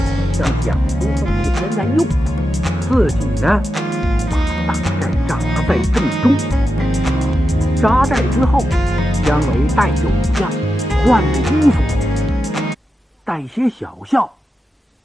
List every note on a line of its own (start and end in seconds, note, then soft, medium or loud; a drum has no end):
0.00 0.41 F#1 medium
0.00 2.09 F3 medium
0.00 4.31 A#3 medium
0.00 0.41 C#4 loud
0.00 4.31 D#4 medium
0.00 4.31 G#4 medium
0.06 open hi-hat soft
0.06 shaker soft
0.18 0.33 F3 loud
0.34 open hi-hat medium
0.34 shaker medium
0.45 0.73 A#1 medium
0.45 0.61 D#3 medium
0.45 clap loud
0.45 shaker medium
0.62 open hi-hat soft
0.62 shaker soft
0.72 1.23 C#2 medium
0.72 0.99 A#3 medium
0.72 0.98 C4 medium
0.72 kick loud
0.89 6.50 C#5 medium
0.89 open hi-hat medium
0.89 shaker medium
0.99 1.16 D#3 medium
0.99 1.25 C#4 loud
0.99 shaker medium
1.17 open hi-hat soft
1.17 shaker soft
1.26 1.40 F#1 loud
1.26 1.54 G#3 medium
1.26 1.78 F4 loud
1.44 kick loud
1.44 open hi-hat medium
1.44 shaker medium
1.55 1.71 D#3 medium
1.55 clap loud
1.55 shaker soft
1.72 open hi-hat soft
1.72 shaker soft
1.83 2.09 A#3 medium
1.83 mid tom medium
1.99 open hi-hat medium
1.99 shaker medium
2.10 2.61 C#2 medium
2.10 2.26 D#3 medium
2.10 12.75 F3 medium
2.10 kick loud
2.10 shaker medium
2.26 open hi-hat soft
2.26 shaker soft
2.38 2.53 F3 loud
2.54 open hi-hat medium
2.54 shaker medium
2.65 2.95 F2 medium
2.65 2.81 D#3 medium
2.65 clap loud
2.65 shaker medium
2.82 open hi-hat soft
2.82 shaker soft
2.93 3.43 G#1 medium
2.93 3.19 A#3 medium
2.93 kick loud
3.09 kick medium
3.09 open hi-hat medium
3.09 shaker medium
3.20 3.36 D#3 medium
3.20 shaker medium
3.37 open hi-hat soft
3.37 shaker soft
3.48 3.75 G#3 medium
3.48 kick medium
3.65 open hi-hat medium
3.65 shaker medium
3.75 3.91 D#3 medium
3.75 4.27 F4 loud
3.75 clap loud
3.75 shaker medium
3.92 open hi-hat soft
3.92 shaker soft
4.03 4.25 G#1 loud
4.03 4.30 A#3 medium
4.03 kick loud
4.19 open hi-hat medium
4.19 shaker medium
4.31 4.81 D#2 loud
4.31 4.46 D#3 medium
4.31 4.82 D#4 loud
4.31 kick loud
4.31 shaker medium
4.47 12.75 D#4 medium
4.47 open hi-hat soft
4.47 shaker soft
4.58 4.73 F3 loud
4.66 12.75 A#3 medium
4.74 open hi-hat medium
4.74 shaker medium
4.85 5.15 F#2 medium
4.85 5.01 D#3 medium
4.85 clap loud
4.85 shaker medium
5.02 open hi-hat soft
5.02 shaker soft
5.13 5.64 A#1 loud
5.13 5.39 A#3 medium
5.13 5.39 C#4 medium
5.13 kick loud
5.29 12.75 G#4 medium
5.29 open hi-hat medium
5.29 shaker medium
5.40 5.56 D#3 medium
5.40 5.67 D#4 loud
5.40 shaker medium
5.56 open hi-hat soft
5.56 shaker soft
5.68 5.80 D#2 loud
5.68 5.95 G#3 medium
5.68 5.81 F#4 loud
5.84 kick loud
5.84 open hi-hat medium
5.84 shaker medium
5.96 6.11 D#3 medium
5.96 6.47 D#4 loud
5.96 clap medium
5.96 shaker medium
6.12 open hi-hat soft
6.12 shaker soft
6.23 6.50 A#3 medium
6.23 mid tom medium
6.39 open hi-hat medium
6.39 shaker medium
6.51 7.01 G#1 loud
6.51 6.66 D#3 medium
6.51 6.64 C#4 loud
6.51 kick loud
6.51 shaker medium
6.67 open hi-hat soft
6.67 shaker soft
6.78 6.93 F3 loud
6.78 7.57 C4 loud
6.94 open hi-hat medium
6.94 shaker medium
7.06 7.33 C2 medium
7.06 7.21 D#3 medium
7.06 clap medium
7.06 shaker medium
7.11 12.75 C5 medium
7.21 open hi-hat soft
7.21 shaker soft
7.33 7.84 D#2 medium
7.33 7.60 A#3 medium
7.33 kick loud
7.49 kick medium
7.49 mid tom medium
7.49 open hi-hat medium
7.49 shaker medium
7.61 7.76 D#3 medium
7.61 8.40 C4 medium
7.61 shaker medium
7.77 open hi-hat soft
7.77 shaker soft
7.88 8.10 F#1 loud
7.88 8.04 F#3 loud
7.88 kick medium
8.04 open hi-hat medium
8.04 shaker medium
8.15 8.66 C2 medium
8.15 8.25 A#3 medium
8.15 clap medium
8.15 shaker medium
8.32 open hi-hat soft
8.32 shaker soft
8.43 8.59 D#3 medium
8.43 kick loud
8.59 open hi-hat medium
8.59 shaker medium
8.71 9.21 F#1 medium
8.71 8.86 D#3 medium
8.71 9.00 F4 loud
8.71 kick loud
8.71 shaker medium
8.87 open hi-hat soft
8.87 shaker soft
8.98 9.14 F3 loud
8.98 9.25 D#4 loud
9.14 open hi-hat medium
9.14 shaker medium
9.25 9.54 A#1 medium
9.25 9.41 D#3 medium
9.25 9.55 C#4 loud
9.25 clap medium
9.25 shaker medium
9.42 open hi-hat soft
9.42 shaker soft
9.53 10.04 C#2 medium
9.53 9.68 A#3 medium
9.53 9.82 C4 medium
9.53 kick loud
9.69 9.79 D#3 loud
9.69 open hi-hat medium
9.69 shaker medium
9.80 9.96 D#3 medium
9.80 10.63 A#3 medium
9.80 shaker medium
9.96 open hi-hat soft
9.96 shaker soft
10.08 10.20 F#1 loud
10.08 10.35 G#3 medium
10.24 kick loud
10.24 open hi-hat medium
10.24 shaker medium
10.35 10.51 D#3 medium
10.35 clap medium
10.35 shaker medium
10.51 open hi-hat soft
10.51 shaker soft
10.63 10.90 A#3 medium
10.63 mid tom medium
10.79 open hi-hat medium
10.79 shaker medium
10.91 11.42 C#2 medium
10.91 11.06 D#3 medium
10.91 11.19 G#4 loud
10.91 kick loud
10.91 shaker medium
11.07 open hi-hat soft
11.07 shaker soft
11.18 11.34 F3 loud
11.18 11.46 F#4 loud
11.34 open hi-hat medium
11.34 shaker medium
11.45 11.75 F2 medium
11.45 11.61 D#3 medium
11.45 11.74 F4 loud
11.45 clap loud
11.45 shaker medium
11.62 open hi-hat soft
11.62 shaker soft
11.72 12.24 G#1 loud
11.72 11.88 A#3 medium
11.72 11.99 D#4 medium
11.72 kick loud
11.89 12.00 D#3 loud
11.89 kick medium
11.89 open hi-hat medium
11.89 shaker medium
12.00 12.16 D#3 medium
12.00 12.52 C#4 loud
12.00 shaker medium
12.16 open hi-hat soft
12.16 shaker soft
12.29 12.55 G#3 medium
12.29 kick medium
12.44 open hi-hat medium
12.44 shaker medium
12.55 12.71 D#3 medium
12.55 12.75 D#4 loud
12.55 clap medium
12.55 shaker soft